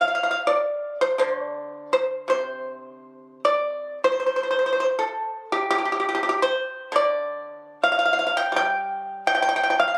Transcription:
pipa
0.01 F5
0.08 F5
0.15 F5
0.23 F5
0.31 F5
0.47 D5
1.01 C5
1.18 D3 C5
1.40 D5
1.93 C5
2.28 C3 C5
3.45 D5
4.04 C5
4.12 C5
4.20 C5
4.26 C5
4.36 C5
4.43 C5
4.51 C5
4.59 C5
4.66 C5
4.73 C5
4.80 C5
4.99 A4
5.52 G4
5.71 G4
5.78 G4
5.85 G4
5.92 G4
6.00 G4
6.09 G4
6.15 G4
6.23 G4
6.29 G4
6.42 C5
6.92 D3 D5
7.83 F5
7.92 F5
7.99 F5
8.05 F5
8.13 F5
8.19 F5
8.27 F5
8.37 G5
8.52 G3
8.56 G5
9.27 G5
9.35 G5
9.42 G5
9.49 G5
9.56 G5
9.63 G5
9.70 G5
9.80 F5
9.88 F5
9.94 F5

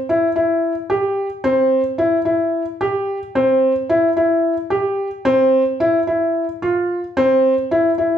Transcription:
felt piano
0.09 E4
0.36 E4
0.90 G4
1.44 C4
1.98 E4
2.25 E4
2.81 G4
3.35 C4
3.90 E4
4.17 E4
4.70 G4
5.25 C4
5.80 E4
6.07 E4
6.62 F4
7.17 C4
7.71 E4
7.98 E4

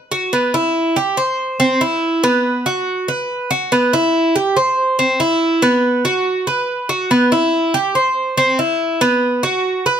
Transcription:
cuban tres
0.12 F#4
0.33 B3
0.54 E4
0.96 G4
1.17 C5
1.60 C4
1.81 E4
2.24 B3
2.66 F#4
3.08 B4
3.51 F#4
3.72 B3
3.93 E4
4.36 G4
4.56 C5
4.99 C4
5.20 E4
5.62 B3
6.05 F#4
6.47 B4
6.89 F#4
7.11 B3
7.32 E4
7.74 G4
7.95 C5
8.37 C4
8.59 E4
9.01 B3
9.43 F#4
9.86 B4

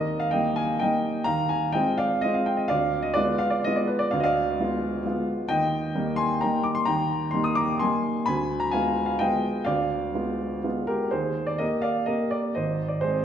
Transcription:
grand piano
Already playing: D#2 A#4 D#5
0.20 F5
0.31 G3 A#3 D#4 D#5 G5
0.56 F5 G#5
0.79 G3 A#3 D#4 D#5 G5
1.24 D#2 F5 A#5
1.49 F5 G#5
1.72 G#3 C4 F4 D#5 G5
1.98 D5 F5
2.21 G#3 C4 F4 D#5
2.34 F5
2.46 G5
2.57 D#5
2.68 D2 D5 F5
3.02 D#5
3.14 G#3 B3 F4 B4 D5
3.38 F5
3.50 D5
3.64 G#3 B3 F4 D#5
3.76 D5
3.87 B4
3.99 D5
4.11 D2 F5
4.20 D#5 F5
4.25 D5
4.59 G#3 B3 F4
5.05 G#3 B3 F4
5.49 D#2 D#5 G5
5.95 G3 A#3 D#4
6.16 G#5 C6
6.41 G3 A#3 D#4 G5 A#5
6.64 D6
6.75 C6
6.85 D#2 G5 A#5
7.31 G3 A#3 D#4 C6
7.44 D#6
7.55 A#5 D6
7.79 G3 A#3 D#4 G#5 C6
8.26 D2 G#5 B5
8.60 A#5
8.71 G#3 B3 F4 F5 G#5
9.06 F5
9.19 G#3 B3 F4 D#5 G5
9.64 D2 D5 F5
10.14 G#3 B3 F4
10.64 G#3 B3 F4
10.87 G4 A#4
11.11 D#2 G#4 C5
11.47 D5
11.58 A#3 G4 A#4 D#5
11.82 D5 F5
12.06 A#3 G4 A#4 D#5
12.31 A#4 D5
12.55 G#1 C5 D#5
12.88 D5
13.01 G#3 C4 G#4 C5

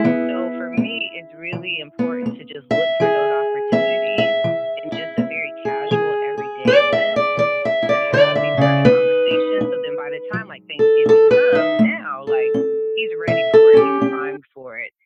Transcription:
steel-string acoustic guitar
Already playing: E4
0.04 E3 B3
0.77 B3
1.53 E3
1.99 B3
2.26 B3
2.71 E5
3.00 E3 G#4
3.72 B3 E5
4.18 E5
4.44 E3
4.92 E4
5.18 B3
5.65 G#4
5.91 E3 G#4
6.38 G#4
6.65 B3 D5
6.92 E5
7.16 D5
7.37 E3 D5
7.65 E5
7.83 E4
7.89 D5
8.13 D3 D5
8.35 E5
8.57 C#3 D5
8.85 B3 D#4 B4
9.31 D#4
9.61 D#4
10.33 F#3
10.79 A4
11.06 D#4 A4
11.31 B4
11.52 D#4 E5
11.79 A3
12.27 A4
12.54 C#4
13.28 E3 E5
13.54 A4
13.73 C#4 G4
14.02 C#4

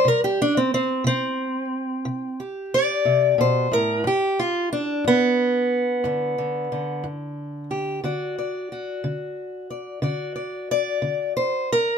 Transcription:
steel-string acoustic guitar
Already playing: G3
0.05 C3 A#4
0.24 G4
0.42 D4
0.57 C4
0.74 C4
1.04 C3 C4
2.05 C3
2.40 G4
2.74 D5
3.05 C3
3.38 B2 C5
3.72 A2 A#4
4.04 G2 G4
4.39 F4
4.73 D4
5.04 G2 B3
6.04 G2 D3
6.38 D3
6.72 D3
7.04 G2
7.71 G4
8.04 D3 F#4 D5
8.38 D5
8.72 F#4
9.04 D3
9.70 D5
10.02 D3 F#4 D5
10.36 D5
10.71 D5
11.02 D3
11.37 C5
11.72 A#4

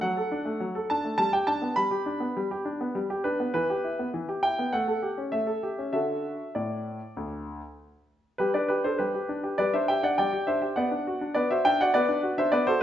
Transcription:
grand piano
0.01 F#3 F#5
0.17 A4
0.32 D4
0.45 A3
0.60 F#3
0.75 A4
0.90 D4 A5
1.05 A3
1.18 G3 A5
1.33 G4 G5
1.47 D4 A5
1.62 B3
1.76 G3 B5
1.91 G4
2.06 D4
2.20 B3
2.37 G3
2.51 G4
2.65 D4
2.81 B3
2.95 G3
3.10 G4
3.24 D4 B4
3.40 B3
3.54 E3 B4
3.70 G4
3.84 E4
3.99 B3
4.14 E3
4.29 G4
4.43 E4 G5
4.59 B3
4.73 A3 F#5
4.88 A4
5.03 G4
5.18 C#4
5.32 A3 E5
5.47 A4
5.63 G4
5.79 C#4
5.93 D3 F#4 A4 E5
6.55 A2 D5
7.17 D2
8.38 G3 G4 B4
8.54 D4 B4 D5
8.68 G4 B4
8.84 D4 A4 C5
8.98 G3 G4 B4
9.14 G4
9.29 D4
9.44 G4
9.58 G3 B4 D5
9.74 D4 C5 E5
9.88 G4 E5 G5
10.03 D4 D5 F#5
10.18 G3 D5 G5
10.33 G4
10.47 D4 C5 E5
10.62 G4
10.76 B3 D5 F#5
10.91 D4
11.07 F#4
11.21 D4
11.34 B3 B4 D5
11.51 F#4 C5 E5
11.65 D4 E5 G5
11.81 F#4 D5 F#5
11.94 B3 B4 D5
12.09 D4
12.23 F#4
12.38 D4 C5 E5
12.52 B3 B4 D5
12.67 F#4 A4 C5

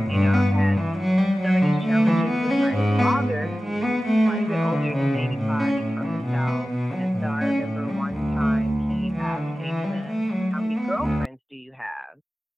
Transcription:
cello
0.10 G2
0.33 B3
0.55 G2
0.77 E3
0.97 F#3
1.18 G3
1.40 F#3
1.62 D3
1.83 A3
2.07 E3
2.28 B3
2.50 C#4
2.74 G#2
2.99 B3
3.20 G#2
3.41 F3
3.62 G#3
3.83 B3
4.05 A3
4.27 G#3
4.49 E3
4.72 D3
4.93 C#3
5.14 B2
5.36 A2
5.59 C#4
5.81 A2
6.04 E3
6.24 B2
6.47 B3
6.70 B2
6.93 F#3
7.16 A2
7.41 C#4
7.64 A2
7.89 G3
8.13 D2
8.40 A3
8.66 D2
8.89 F#3
9.12 E3
9.37 D3
9.60 E3
9.84 G3
10.07 A3
10.32 F#3
10.54 A3
10.78 B3
11.01 D2

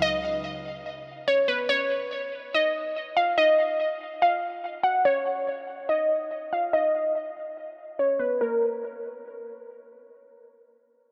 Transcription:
synth pluck
0.02 D#5
1.28 C#5
1.48 B4
1.69 C#5
2.54 D#5
3.17 F5
3.38 D#5
4.22 F5
4.83 F#5
5.05 C#5
5.89 D#5
6.53 F5
6.73 D#5
7.99 C#5
8.19 B4
8.41 A#4

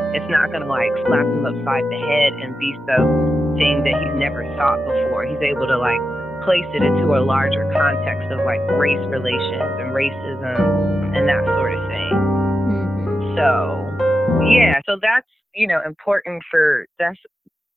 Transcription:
grand piano
Already playing: F2 F3 G#3 D#4 G4 C5 D5
0.76 C5
1.05 A#2 F3 B3 D4 G#4 B4
1.71 B4
2.02 A#4
2.97 D#2 D3 D#3 F3 G4 C5
3.62 D5
3.93 D#5
4.58 D5
4.89 C5
5.56 A#4
5.85 A#4
6.79 G2 D#3 F3 B3 B4
6.84 G4
7.43 C#5
7.75 D#5
8.38 C#5
8.68 F3 G3 C#4 B4
8.73 D#5
9.32 A#4
9.61 D#5
10.55 C2 G2 D#3 F3 D5
10.60 D4 A#4
11.16 C5
11.47 A#4
12.11 G2 D3 C4 G4
12.17 G5
13.07 G#4
13.37 A#4
13.99 C5
14.28 E2 E3
14.34 G3 D4
14.39 A#4

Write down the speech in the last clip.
It's not going to like slap him upside the head and be some thing that he's never thought before. He's able to like place it into a larger context of like race relations and racism and that sort of thing. Mhm. So, yeah, so that's, you know, important for that's